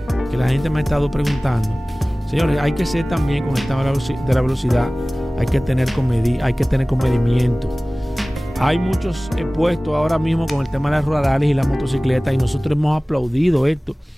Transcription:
0.08 G1 A#3 D4 F4 G4 F5 A5, kick, closed hi-hat
0.13 G4
0.19 A4
0.48 closed hi-hat
0.86 F1, kick, closed hi-hat
1.25 snare, closed hi-hat
1.64 closed hi-hat
2.01 G#1, kick, closed hi-hat
2.38 G1 A3 A#3 D4 F4, kick, closed hi-hat
2.44 A4
2.60 A#3 G4
2.79 C4 A4, closed hi-hat
2.98 A3 F4
3.17 A1 A#3 G4, kick, closed hi-hat
3.37 C4 A4
3.56 snare, closed hi-hat
3.95 A#1, closed hi-hat
4.32 F#1, kick, closed hi-hat
4.69 F1 C4 D#4 G4 D#5 F5 A#5, kick, closed hi-hat
4.74 A4
4.81 A#4
5.09 closed hi-hat
5.47 F1, kick, closed hi-hat
5.86 snare, closed hi-hat
6.25 closed hi-hat
6.62 F#1, kick, closed hi-hat
7.00 F1 C4 D#4 G4, kick, closed hi-hat
7.04 A#4
7.40 closed hi-hat
7.78 G1, closed hi-hat
8.17 snare, closed hi-hat
8.36 D#4 C5
8.55 A1 C4 A4, closed hi-hat
8.75 A#3 G4
8.93 G#1 A3 F4, kick, closed hi-hat
9.14 G3 D#4
9.30 G1 A#3 D4 F4 G4 F5 A5, kick, closed hi-hat
9.36 A4
10.09 closed hi-hat
10.48 finger snap, closed hi-hat
10.87 F1
11.24 G#1, kick, closed hi-hat
11.61 G1 A#3 D4 F4 G5, kick, closed hi-hat
11.66 F#4
11.73 G4
12.40 kick, closed hi-hat

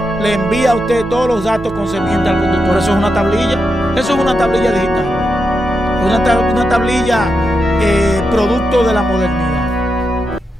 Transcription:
Already playing: A1 A2 E3 A3 E4 C#5
1.94 E1 E2 G3 C#4 E4 F#5
2.99 E5
3.51 D5
4.02 E1 E2 F#3 A#3 F#4 C#5
5.03 D1 D2 F#3 B3 F#4 D5
6.06 C#5
6.56 B4
7.08 C#1 C#2 E3 A#3 A#4 C#5
7.61 E5
8.14 B1 B2 F#3 B3 F#4 D5
9.20 C#5
9.73 B4
10.26 E1 E2 G3 B3 E4 G4

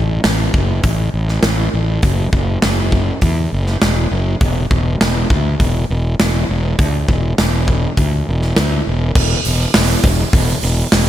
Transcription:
Already playing: A1
0.24 A1, snare, open hi-hat
0.54 F#1, kick
0.83 A1, kick, open hi-hat
1.14 A1
1.28 snare
1.43 A1, snare, open hi-hat
1.74 A1
2.02 F#1, kick, open hi-hat
2.33 F#1, kick
2.62 F#1, snare, open hi-hat
2.92 kick
3.22 E2, kick, open hi-hat
3.52 F#1
3.66 snare
3.82 E1, snare, open hi-hat
4.11 F#1
4.41 E1, kick, open hi-hat
4.71 E1, kick
5.00 E1, snare, open hi-hat
5.30 D2, kick
5.60 E1, kick, open hi-hat
5.90 E1
6.20 E1, snare, open hi-hat
6.49 E1
6.79 D2, kick, open hi-hat
7.08 E1, kick
7.38 E1, snare, open hi-hat
7.68 kick
7.97 D2, kick, open hi-hat
8.29 E1
8.42 snare
8.56 D2, snare, open hi-hat
8.87 E1
9.15 E1, kick, crash
9.45 E1, open hi-hat
9.74 E1, snare, open hi-hat
10.03 E1, kick, open hi-hat
10.33 E1, kick, open hi-hat
10.63 E1, open hi-hat
10.92 E1, snare, open hi-hat

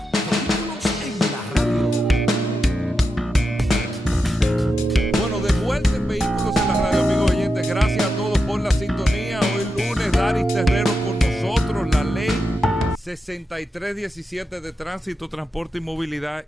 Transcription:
0.14 snare
0.32 snare
0.49 snare
0.85 snare
1.21 snare
1.55 A#1 A#2 A#3 D4 F4 D5, kick, closed hi-hat
1.93 closed hi-hat
2.10 A#2, kick
2.28 snare, closed hi-hat
2.63 F2, kick, closed hi-hat
2.99 kick, closed hi-hat
3.17 A#1
3.35 A#2, kick, closed hi-hat
3.71 A#2, snare, closed hi-hat
4.06 A#1, open hi-hat
4.24 A1
4.41 A#1 A#2 A#3 D#4 G#4 C5, kick, closed hi-hat
4.78 closed hi-hat
4.96 A#2, kick
5.14 snare, closed hi-hat
5.49 A#1, kick, closed hi-hat
5.85 C2, kick, closed hi-hat
6.20 A#1 G5, closed hi-hat
6.38 closed hi-hat
6.56 C2 G#5, snare, closed hi-hat
6.74 D#5, closed hi-hat
6.91 A#1 A#2 C4 D#4 G4 D#5, open hi-hat
7.28 kick, closed hi-hat
7.63 closed hi-hat
7.81 A#2, kick
7.99 snare, closed hi-hat
8.35 C2, kick, closed hi-hat
8.70 kick, closed hi-hat
8.89 A#1
9.06 A#2, kick, closed hi-hat
9.42 A#2, snare, closed hi-hat
9.60 closed hi-hat
9.78 A#2, open hi-hat
9.96 A1
10.13 A#1 A#2 C4 F4 A4 F5, kick, closed hi-hat
10.49 closed hi-hat
10.67 A#2, kick
10.86 snare, closed hi-hat
11.21 A2, kick, closed hi-hat
11.56 A1, kick, closed hi-hat
11.92 C2, kick, closed hi-hat
12.28 A1, snare
12.63 A1 A4, mid tom
12.81 floor tom

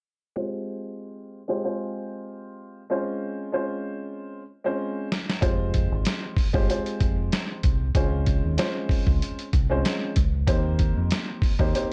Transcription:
0.36 G#3 C4 F4 G4 C5
1.48 G#3 C4 F4 G4 C5
1.64 G#3 C4 F4 G4 C5
2.90 G#3 C4 C#4 F4 C5
3.52 G#3 C4 C#4 F4 C5
4.64 G#3 C4 C#4 F4 C5
5.12 snare
5.30 snare
5.41 F1 G#3 C4 F4 G4 C5, kick, closed hi-hat
5.74 kick, closed hi-hat
5.92 G#1
6.05 snare, closed hi-hat
6.37 kick, open hi-hat
6.53 G1 G#3 C4 F4 G4 C5, kick
6.69 G#3 C4 F4 G4 C5, closed hi-hat
6.86 closed hi-hat
7.00 F1, kick, closed hi-hat
7.32 snare, closed hi-hat
7.63 C2, kick, closed hi-hat
7.95 C#2 G#3 C4 C#4 F4 C5, kick, closed hi-hat
8.26 kick, closed hi-hat
8.45 D#2
8.57 G#3 C4 C#4 F4 C5, snare, closed hi-hat
8.89 kick, open hi-hat
9.07 C#2, kick
9.22 closed hi-hat
9.39 closed hi-hat
9.53 C2, kick, closed hi-hat
9.70 G#3 C4 C#4 F4 C5
9.85 snare, closed hi-hat
10.16 C#2, kick, closed hi-hat
10.47 D#2 A#3 C4 D#4 G4 C5, kick, closed hi-hat
10.79 kick, closed hi-hat
10.97 F2
11.11 snare, closed hi-hat
11.42 kick, open hi-hat
11.59 D#2 A#3 C4 D#4 G4 C5, kick
11.74 A#3 C4 D#4 G4 C5, closed hi-hat

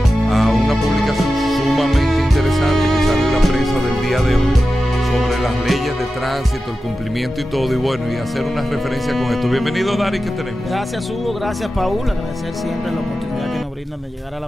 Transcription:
0.04 A1 A3 C#4 A4 C#5 E5 A5 C#6, kick, closed hi-hat
0.42 E4, closed hi-hat
0.80 E3 G#3, closed hi-hat
1.18 C#4 E4, snare, closed hi-hat
1.56 closed hi-hat
1.93 E1 E4, kick, closed hi-hat
2.30 F#1 F#3 D#4 G#4 F#5 C#6, kick, closed hi-hat
2.68 F#3, closed hi-hat
3.05 F#3, closed hi-hat
3.42 F#3 C#4, snare, closed hi-hat
3.80 B3, closed hi-hat
4.17 A1 C#4, closed hi-hat
4.55 B1 B3 F#4 D#5 B5, kick, closed hi-hat
4.93 F#4, closed hi-hat
5.30 B3 F#4, closed hi-hat
5.68 F#4, snare, closed hi-hat
6.07 closed hi-hat
6.45 C#2 G#4, kick, closed hi-hat
6.84 D#3 F#3 C#4 D#4 A#4
7.22 D#3
7.60 D#3
7.99 D#3 A#3
8.37 D#3
8.75 D#3 B3
9.13 B2 D#3 F#3 F#4
9.51 F#3 A#3
9.89 B2
9.93 G#3
10.28 F#3
10.65 B2
11.02 F#3
11.41 E2 B2 E3 G#3 E4
11.78 B2
12.17 E3
12.54 G#3 A#3
12.92 E3
13.30 G#3 B3

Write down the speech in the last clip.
a una publicación sumamente interesante que sale en la prensa del día de hoy sobre las leyes de tránsito, el cumplimiento y todo, y bueno, y hacer una referencia con esto. Bienvenido, Dari, ¿qué tenemos? Gracias, Hugo, gracias, Paul, agradecer siempre la oportunidad que nos brindan de llegar a la